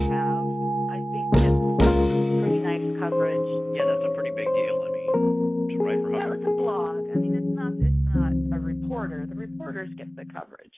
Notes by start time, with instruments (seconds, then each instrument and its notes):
Already playing: reed electric piano C#3 G#3 F4 A#4, vibraphone G#5
1.32 fingered electric bass C#2, reed electric piano C#3 G#3 A#4, kick
1.36 reed electric piano F4, snare
1.78 fingered electric bass C#2, reed electric piano C#3 G#3 A#4, kick, snare, crash
1.86 reed electric piano F4
2.46 reed electric piano E3 C#4 D#4 G#4
3.12 reed electric piano C5
3.80 reed electric piano C#5
4.46 reed electric piano C5
5.08 reed electric piano C5
5.14 reed electric piano F3 A#3 C4 A#4
5.80 reed electric piano G#4
6.47 reed electric piano G#4
7.15 reed electric piano E3 F#3 C#4
7.82 fingered electric bass C#2
8.14 reed electric piano D#3 F3 C4